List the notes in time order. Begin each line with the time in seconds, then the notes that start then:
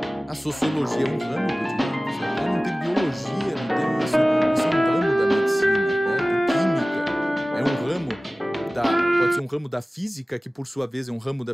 Already playing: D#3 G#3 A#3 C#4 F4
0.03 C#2, kick, closed hi-hat
0.31 C#4 G#4, closed hi-hat
0.48 snare
0.61 G#1, snare, closed hi-hat
0.76 A#1, closed hi-hat
0.91 D#3 G#3 A#3 C#4 F4, closed hi-hat
1.06 kick, closed hi-hat
1.20 C#4 F4 F5, closed hi-hat
1.36 D#3 G#3 A#3 C#4 F4 G5
1.49 G#5, kick, closed hi-hat
1.64 A#1 A5, closed hi-hat
1.78 C#3 D#3 G#3 A#3 C#4 G#4 A#5, snare, closed hi-hat
1.94 A#1 C6
2.07 A#1 A#5, open hi-hat
2.22 D#3 G#3 A#3 C#4 G4 G5
2.37 D#2 D#3 G#3 A#3 C#4 F4 G#5, kick, closed hi-hat
2.46 A#5
2.55 G#5
2.65 C#4 F4 G5, closed hi-hat
2.81 D#5, snare, closed hi-hat
2.94 D#2 C#5, snare, closed hi-hat
3.12 C2, closed hi-hat
3.23 D#3 G#3 A#3 C#4 G4, closed hi-hat
3.41 kick, closed hi-hat
3.54 B1 B3 F#4, snare
3.69 D#3 F#3 A3 B3 F#4, high tom
3.83 B2
3.99 B2, snare
4.13 D#3 F#3 A3 B3 C#4 D#4, mid tom
4.42 B1, floor tom
4.57 D#3 F#3 A3 B3 G#4, snare
4.72 E2 D3 E3 G3 B3 E4, kick, closed hi-hat
5.01 E2 B3 G4, closed hi-hat
5.17 D3 E3 G3 B3 E4
5.30 E3, snare, closed hi-hat
5.59 D2 G4, closed hi-hat
5.75 kick
5.89 B1 B3 E4, closed hi-hat
6.05 D3 E3 G3 B3 D4
6.19 B1 D3 E3 G3 B3 E4 F4, kick, closed hi-hat
6.34 E2 D4
6.48 D3 E3 G3 B3 E4 G4, snare, closed hi-hat
6.77 D4, snare, open hi-hat
6.93 closed hi-hat
7.06 D2 D3 F3 G3 C4 E4, kick, closed hi-hat
7.22 closed hi-hat
7.36 D2 C4 E4, closed hi-hat
7.52 D3 F3 G3 C4 E4
7.65 D3, snare, closed hi-hat
7.80 closed hi-hat
7.95 C2, closed hi-hat
8.11 kick
8.24 A1 C4 G4, closed hi-hat
8.40 D3 F3 G3 C4 G4
8.54 A1 D3 F3 G3 C4 E4, kick, closed hi-hat
8.69 D2 C4 G4, closed hi-hat
8.84 D3 F3 G3 C4 F4, snare, closed hi-hat
8.98 kick, closed hi-hat
9.13 open hi-hat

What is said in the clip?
A sociologia é um ramo do direito, certo? Ah, não tem biologia, não tem isso, isso é um ramo da medicina, certo? Química é um ramo da, pode ser um ramo da física, que por sua vez é um ramo da